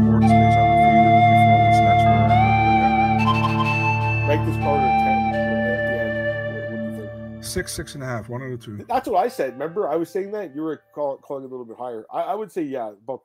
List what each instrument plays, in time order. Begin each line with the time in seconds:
Already playing: ambient pad D2 A2
0.22 pan flute G5
0.29 pan flute F5
2.06 tubular bells D4
2.28 pan flute G5
3.18 pan flute A5
3.26 pan flute C6
3.33 pan flute A5
3.42 pan flute C6
3.48 pan flute A5
3.58 pan flute C6
3.64 pan flute A5
4.01 pan flute A5
4.61 pan flute G5
5.32 pan flute D5
9.19 tubular bells G4
9.28 pan flute C5
10.24 pan flute D5